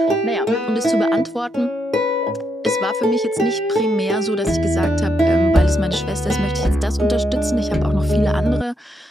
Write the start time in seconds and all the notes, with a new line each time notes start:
Already playing: E4
0.08 A2 G4
0.47 B3
0.84 E4
1.17 E3
1.54 C#4
1.93 B4
2.27 A2
2.66 B4
3.03 A4
3.37 E3 G4
3.76 A4
4.10 G4
4.45 E2 E4
4.83 D4
5.19 E4
5.54 D2 E3 D4
5.93 B3
6.30 B3
6.63 C#2 E2
7.00 G#3
7.36 D4
7.71 D2 E3
8.09 G#3
8.46 D4